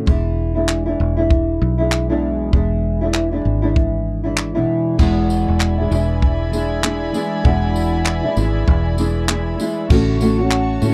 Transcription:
0.06 0.96 E1 loud
0.06 0.56 E3 medium
0.06 0.56 G#3 medium
0.06 0.55 D4 medium
0.06 0.54 E4 medium
0.06 kick loud
0.55 0.88 E3 soft
0.55 0.87 G#3 soft
0.55 0.86 D4 medium
0.55 0.84 E4 medium
0.68 clap medium
0.86 1.18 E3 soft
0.86 1.17 G#3 soft
0.86 1.17 D4 medium
0.86 1.15 E4 medium
1.00 1.57 E1 medium
1.17 1.81 E3 medium
1.17 1.80 G#3 medium
1.17 1.79 D4 medium
1.17 1.77 E4 medium
1.30 kick loud
1.62 2.50 B1 medium
1.78 2.09 E3 soft
1.78 2.09 G#3 medium
1.78 2.09 D4 medium
1.78 2.08 E4 medium
1.92 clap loud
1.92 clap medium
2.09 2.54 E2 medium
2.09 2.54 B2 medium
2.09 2.51 E3 medium
2.09 2.52 G#3 medium
2.09 2.53 D4 medium
2.09 2.53 E4 medium
2.52 3.41 E1 medium
2.52 3.02 E3 medium
2.52 3.02 G#3 medium
2.52 3.01 D4 medium
2.52 3.00 E4 medium
2.52 kick loud
3.01 3.34 E3 soft
3.01 3.32 G#3 medium
3.01 3.31 D4 soft
3.01 3.30 E4 medium
3.14 clap medium
3.32 3.64 E3 soft
3.32 3.63 G#3 soft
3.32 3.62 D4 soft
3.32 3.61 E4 medium
3.45 4.64 G#1 medium
3.62 4.26 E3 soft
3.62 4.25 G#3 medium
3.62 4.24 D4 medium
3.62 4.23 E4 medium
3.76 kick loud
4.24 4.55 E3 medium
4.24 4.54 G#3 medium
4.24 4.54 D4 medium
4.24 4.54 E4 medium
4.37 clap loud
4.37 clap medium
4.55 4.97 E2 medium
4.55 4.97 B2 medium
4.55 4.98 E3 medium
4.55 4.98 G#3 medium
4.55 4.99 D4 medium
4.55 4.98 E4 medium
4.98 5.44 E1 medium
4.98 5.78 E2 medium
4.98 5.79 B2 medium
4.98 5.79 E3 medium
4.98 5.78 G#3 medium
4.98 5.78 D4 medium
4.98 9.86 E4 medium
4.98 5.76 E4 medium
4.98 9.86 D5 medium
4.98 9.86 G#5 medium
4.98 9.86 B5 medium
4.98 kick loud
4.98 crash medium
5.30 tambourine medium
5.48 5.88 E1 medium
5.60 clap medium
5.77 5.89 E3 soft
5.77 5.90 G#3 medium
5.77 5.91 D4 soft
5.77 5.91 E4 soft
5.90 7.10 E1 medium
5.90 6.50 E3 medium
5.90 6.51 G#3 medium
5.90 6.53 D4 medium
5.90 6.53 E4 medium
5.90 tambourine medium
6.22 kick loud
6.51 6.81 E3 medium
6.51 6.82 G#3 medium
6.51 6.83 D4 medium
6.51 6.84 E4 medium
6.51 tambourine medium
6.82 7.11 E3 medium
6.82 7.13 G#3 medium
6.82 7.13 D4 medium
6.82 7.15 E4 medium
6.82 clap medium
6.82 clap loud
7.13 7.43 E3 medium
7.13 7.44 G#3 medium
7.13 7.44 D4 medium
7.13 7.45 E4 medium
7.13 tambourine medium
7.44 8.20 E1 loud
7.44 8.24 E2 medium
7.44 8.24 B2 medium
7.44 8.24 E3 medium
7.44 8.24 G#3 medium
7.44 8.24 D4 medium
7.44 8.22 E4 medium
7.44 kick loud
7.76 tambourine medium
8.05 clap medium
8.23 8.34 E3 soft
8.23 8.35 G#3 soft
8.23 8.36 D4 soft
8.23 8.36 E4 medium
8.35 8.65 G#1 medium
8.35 8.95 E3 medium
8.35 8.97 G#3 medium
8.35 8.99 D4 medium
8.35 8.99 E4 medium
8.35 tambourine medium
8.68 9.55 E1 loud
8.68 kick loud
8.97 9.26 E3 medium
8.97 9.27 G#3 medium
8.97 9.28 D4 medium
8.97 9.29 E4 medium
8.97 tambourine medium
9.27 9.57 E3 medium
9.27 9.58 G#3 medium
9.27 9.59 D4 medium
9.27 9.60 E4 medium
9.27 clap loud
9.27 clap medium
9.58 9.89 E3 medium
9.58 9.90 G#3 medium
9.58 9.90 D4 medium
9.58 9.91 E4 medium
9.58 tambourine medium
9.89 10.78 A1 loud
9.89 10.20 A2 medium
9.89 10.19 D3 medium
9.89 10.20 A3 medium
9.89 10.21 C#4 medium
9.89 10.93 F#4 medium
9.89 10.21 F#4 medium
9.89 10.93 C#5 medium
9.89 10.93 A5 medium
9.89 10.93 C#6 medium
9.89 kick loud
9.89 crash loud
10.20 10.39 D3 medium
10.20 10.39 A3 medium
10.20 10.39 C#4 medium
10.20 10.37 F#4 medium
10.20 tambourine medium
10.38 10.81 A3 medium
10.38 10.82 C#4 medium
10.38 10.81 F#4 medium
10.51 clap loud
10.51 clap medium
10.81 10.93 A2 medium
10.81 10.93 D3 medium
10.81 10.93 A3 medium
10.81 10.93 C#4 medium
10.81 10.93 F#4 medium
10.81 tambourine medium

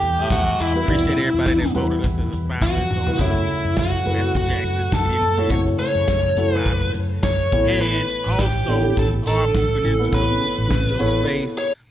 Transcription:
0.00 0.26 E2 medium
0.00 0.89 B2 medium
0.00 0.75 G3 medium
0.00 0.75 E4 medium
0.00 0.76 F#4 medium
0.00 0.27 G4 medium
0.00 0.40 A4 medium
0.00 0.76 B4 medium
0.00 closed hi-hat medium
0.30 0.54 E2 medium
0.30 0.61 F#4 medium
0.30 kick loud
0.30 snare medium
0.30 closed hi-hat medium
0.59 0.83 E2 medium
0.59 1.71 E4 medium
0.59 closed hi-hat medium
0.75 0.86 G3 medium
0.75 0.86 E4 medium
0.75 0.86 F#4 medium
0.75 0.86 B4 medium
0.88 1.12 E2 medium
0.88 1.71 B2 soft
0.88 1.61 G3 medium
0.88 1.61 E4 medium
0.88 1.61 F#4 medium
0.88 1.61 D5 medium
0.88 kick medium
0.88 closed hi-hat medium
1.17 closed hi-hat medium
1.34 1.44 E2 medium
1.46 1.70 E2 medium
1.46 kick medium
1.46 snare medium
1.46 closed hi-hat medium
1.75 1.99 E2 medium
1.75 2.71 G3 medium
1.75 2.71 E4 medium
1.75 2.71 F#4 medium
1.75 2.71 B4 medium
1.75 closed hi-hat medium
1.91 closed hi-hat soft
2.04 2.28 E2 medium
2.04 kick medium
2.04 closed hi-hat medium
2.33 2.57 E2 medium
2.33 closed hi-hat medium
2.61 2.85 E2 medium
2.61 3.21 F#4 medium
2.61 kick medium
2.61 snare soft
2.78 high tom soft
2.91 3.14 E2 medium
2.91 mid tom medium
3.07 3.17 G3 medium
3.07 3.17 E4 medium
3.07 3.17 F#4 medium
3.07 3.17 B4 medium
3.07 floor tom medium
3.19 3.43 F#2 medium
3.19 4.02 C#3 medium
3.19 3.92 A3 medium
3.19 3.92 E4 medium
3.19 3.79 E4 medium
3.19 3.92 F#4 medium
3.19 3.93 C#5 medium
3.19 kick medium
3.19 closed hi-hat medium
3.47 closed hi-hat medium
3.65 3.75 F#2 medium
3.77 4.01 F#2 medium
3.77 4.35 F#4 medium
3.77 kick medium
3.77 snare loud
3.77 closed hi-hat medium
4.05 4.30 F#2 medium
4.05 5.02 A3 medium
4.05 5.02 E4 soft
4.05 5.02 F#4 medium
4.05 5.02 B4 medium
4.05 closed hi-hat medium
4.22 closed hi-hat soft
4.35 4.59 F#2 medium
4.35 4.95 F#4 medium
4.35 kick medium
4.35 closed hi-hat medium
4.64 4.88 F#2 medium
4.64 closed hi-hat medium
4.92 5.16 F#2 medium
4.92 5.51 A4 medium
4.92 kick medium
4.92 snare loud
4.92 closed hi-hat medium
5.21 5.45 F#2 medium
5.21 closed hi-hat medium
5.37 5.48 A3 medium
5.37 5.48 E4 medium
5.37 5.48 F#4 soft
5.37 5.49 C#5 medium
5.50 5.74 F#2 medium
5.50 6.33 C#3 medium
5.50 6.23 A3 medium
5.50 6.24 E4 medium
5.50 6.24 F#4 medium
5.50 5.59 C#5 medium
5.50 6.24 C#5 medium
5.50 kick medium
5.50 closed hi-hat medium
5.67 closed hi-hat soft
5.78 6.56 C#5 medium
5.78 closed hi-hat medium
5.95 6.06 F#2 medium
6.08 6.32 F#2 medium
6.08 kick medium
6.08 snare medium
6.08 closed hi-hat medium
6.36 6.60 F#2 medium
6.36 7.33 A3 medium
6.36 7.33 E4 medium
6.36 7.33 F#4 medium
6.36 7.33 A4 medium
6.36 closed hi-hat medium
6.56 6.91 B4 medium
6.65 6.90 F#2 medium
6.65 kick medium
6.65 closed hi-hat medium
6.94 7.18 F#2 medium
6.94 closed hi-hat medium
7.23 7.47 F#2 medium
7.23 7.81 C#5 medium
7.23 kick medium
7.23 snare loud
7.23 closed hi-hat medium
7.52 8.00 A1 medium
7.52 8.35 A2 medium
7.52 8.35 E3 medium
7.52 8.48 B3 medium
7.52 8.49 E4 medium
7.52 8.49 A4 medium
7.52 8.49 C#5 medium
7.52 kick medium
7.52 closed hi-hat medium
7.81 8.41 B4 medium
7.81 closed hi-hat medium
8.10 closed hi-hat medium
8.26 8.37 A1 medium
8.39 8.63 A1 medium
8.39 8.99 G4 medium
8.39 kick medium
8.39 snare medium
8.39 closed hi-hat medium
8.68 8.92 A1 medium
8.68 9.64 B3 medium
8.68 9.64 E4 soft
8.68 9.64 A4 medium
8.68 9.65 C#5 medium
8.68 closed hi-hat medium
8.97 9.21 A1 medium
8.97 9.07 A4 medium
8.97 kick medium
8.97 closed hi-hat medium
9.26 9.50 A1 medium
9.26 10.16 A4 medium
9.26 closed hi-hat medium
9.55 9.78 A1 medium
9.55 kick loud
9.55 snare loud
9.55 closed hi-hat medium
9.83 10.08 A1 medium
9.83 10.66 A2 medium
9.83 10.66 E3 medium
9.83 closed hi-hat medium
9.99 10.10 B3 medium
9.99 10.10 E4 medium
9.99 10.10 A4 medium
9.99 10.11 B4 medium
10.12 10.36 A1 medium
10.12 10.85 B3 medium
10.12 10.86 E4 medium
10.12 10.86 A4 medium
10.12 11.25 B4 medium
10.12 10.86 C#5 medium
10.12 kick medium
10.12 closed hi-hat medium
10.41 closed hi-hat medium
10.58 10.68 A1 medium
10.70 10.94 A1 medium
10.70 kick medium
10.70 snare medium
10.70 closed hi-hat medium
10.99 11.24 A1 medium
10.99 11.74 B3 medium
10.99 11.74 E4 medium
10.99 11.74 A4 medium
10.99 11.74 C#5 medium
10.99 closed hi-hat medium
11.58 11.74 C#5 medium

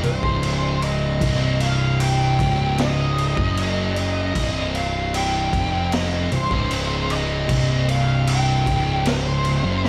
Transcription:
0.03 0.22 C1 medium
0.03 0.24 C2 medium
0.03 0.83 C5 medium
0.03 crash medium
0.23 1.17 C#1 loud
0.23 1.21 C#2 loud
0.23 kick loud
0.43 crash medium
0.82 1.64 D#5 medium
0.82 crash medium
1.21 2.35 C1 medium
1.21 2.39 C2 loud
1.21 kick loud
1.21 crash medium
1.60 1.97 F5 medium
1.60 crash medium
2.00 2.81 G5 medium
2.00 crash medium
2.39 3.33 C#1 medium
2.39 3.37 C#2 loud
2.39 kick loud
2.39 crash medium
2.78 3.93 D#5 medium
2.78 snare loud
2.78 crash medium
3.18 crash medium
3.37 4.32 F#1 medium
3.37 4.35 F#2 loud
3.37 kick loud
3.57 crash medium
3.96 4.78 D#5 medium
3.96 crash medium
4.35 5.49 C1 medium
4.35 5.52 C2 loud
4.35 kick loud
4.35 crash medium
4.75 5.12 F5 medium
4.75 crash medium
5.14 5.95 G5 medium
5.14 crash medium
5.53 6.27 F1 medium
5.53 6.31 F2 loud
5.53 kick medium
5.53 crash medium
5.92 6.32 D#5 medium
5.92 snare loud
5.92 crash medium
6.32 6.50 C1 medium
6.32 6.52 C2 medium
6.32 7.11 C5 medium
6.32 crash medium
6.51 7.45 C#1 medium
6.51 7.48 C#2 loud
6.51 kick loud
6.71 crash medium
7.10 7.85 D#5 loud
7.10 crash medium
7.49 8.63 C1 medium
7.49 8.66 C2 loud
7.49 kick loud
7.49 crash medium
7.89 8.29 F5 medium
7.89 crash medium
8.27 9.09 G5 loud
8.27 crash medium
8.66 9.60 C#1 medium
8.66 9.63 C#2 loud
8.66 kick loud
8.66 crash medium
9.06 9.88 C5 medium
9.06 snare loud
9.06 crash medium
9.45 crash medium
9.64 9.88 F#1 medium
9.64 9.88 F#2 loud
9.85 snare medium

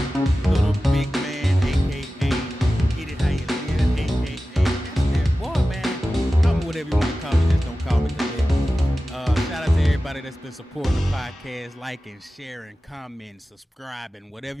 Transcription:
0.15 0.24 C#3 loud
0.15 closed hi-hat soft
0.26 kick loud
0.26 open hi-hat medium
0.44 0.54 F#2 medium
0.44 kick loud
0.44 closed hi-hat medium
0.55 0.71 G#2 loud
0.55 kick loud
0.55 closed hi-hat medium
0.55 tambourine medium
0.74 closed hi-hat soft
0.85 1.00 C#3 loud
0.85 kick loud
0.85 closed hi-hat medium
0.85 tambourine medium
1.04 closed hi-hat medium
1.15 snare loud
1.15 clap medium
1.15 closed hi-hat medium
1.15 tambourine loud
1.33 closed hi-hat medium
1.43 1.59 F#2 medium
1.43 open hi-hat medium
1.43 tambourine medium
1.62 1.71 E1 loud
1.62 snare medium
1.62 closed hi-hat soft
1.73 1.89 F#1 loud
1.73 kick loud
1.73 closed hi-hat medium
1.73 tambourine medium
1.92 closed hi-hat medium
2.03 closed hi-hat medium
2.03 tambourine medium
2.21 2.30 C#2 medium
2.21 kick loud
2.21 closed hi-hat medium
2.32 snare loud
2.32 clap loud
2.32 closed hi-hat medium
2.32 tambourine medium
2.51 closed hi-hat soft
2.61 2.86 A1 loud
2.61 kick loud
2.61 snare medium
2.61 open hi-hat medium
2.61 tambourine medium
2.80 kick loud
2.80 closed hi-hat soft
2.91 closed hi-hat medium
3.09 3.14 F#1 soft
3.09 closed hi-hat soft
3.19 3.36 F#1 medium
3.19 kick medium
3.19 closed hi-hat medium
3.19 tambourine medium
3.38 closed hi-hat medium
3.49 snare loud
3.49 clap medium
3.49 closed hi-hat medium
3.49 tambourine loud
3.68 3.77 E1 medium
3.68 closed hi-hat medium
3.79 3.95 B1 medium
3.79 kick medium
3.79 open hi-hat medium
3.79 tambourine medium
3.97 4.07 A1 medium
3.97 closed hi-hat soft
4.08 4.24 B1 loud
4.08 closed hi-hat medium
4.08 tambourine medium
4.27 closed hi-hat medium
4.37 closed hi-hat medium
4.37 tambourine medium
4.56 4.65 F#2 medium
4.56 kick loud
4.56 closed hi-hat medium
4.66 snare loud
4.66 clap medium
4.66 closed hi-hat medium
4.66 tambourine loud
4.86 closed hi-hat soft
4.96 5.21 C#2 loud
4.96 kick loud
4.96 open hi-hat medium
4.96 tambourine medium
5.15 kick loud
5.15 closed hi-hat medium
5.26 kick loud
5.26 closed hi-hat medium
5.44 5.49 B1 medium
5.44 closed hi-hat soft
5.55 5.71 B1 loud
5.55 kick medium
5.55 closed hi-hat medium
5.55 tambourine medium
5.74 closed hi-hat medium
5.85 snare loud
5.85 clap medium
5.85 closed hi-hat medium
5.85 tambourine loud
6.03 6.12 A1 loud
6.03 closed hi-hat medium
6.14 6.29 C2 medium
6.14 open hi-hat medium
6.14 tambourine medium
6.32 6.41 D#2 medium
6.32 closed hi-hat medium
6.43 6.59 E2 loud
6.43 kick loud
6.43 closed hi-hat medium
6.62 closed hi-hat medium
6.73 closed hi-hat medium
6.92 7.01 G#2 medium
6.92 kick loud
6.92 closed hi-hat medium
7.02 snare loud
7.02 clap medium
7.02 closed hi-hat medium
7.21 closed hi-hat medium
7.32 7.57 E2 loud
7.32 kick loud
7.32 snare medium
7.32 open hi-hat medium
7.50 kick loud
7.50 closed hi-hat medium
7.62 closed hi-hat medium
7.79 7.84 D2 medium
7.79 closed hi-hat soft
7.90 8.06 D2 medium
7.90 kick medium
7.90 closed hi-hat medium
8.09 closed hi-hat medium
8.20 snare loud
8.20 clap medium
8.20 closed hi-hat medium
8.38 8.48 C#2 medium
8.38 closed hi-hat medium
8.50 8.65 C#2 medium
8.50 kick medium
8.50 open hi-hat medium
8.68 8.77 B1 medium
8.68 closed hi-hat soft
8.78 8.94 C#2 loud
8.78 closed hi-hat medium
8.97 closed hi-hat medium
9.08 closed hi-hat medium
9.27 9.36 G#2 medium
9.27 kick loud
9.27 closed hi-hat medium
9.37 snare loud
9.37 clap medium
9.37 closed hi-hat medium
9.56 closed hi-hat soft
9.67 9.92 E2 loud
9.67 kick medium
9.67 open hi-hat medium
9.85 kick loud
9.85 closed hi-hat soft
10.84 11.12 F#1 loud
10.84 kick loud
10.84 crash medium

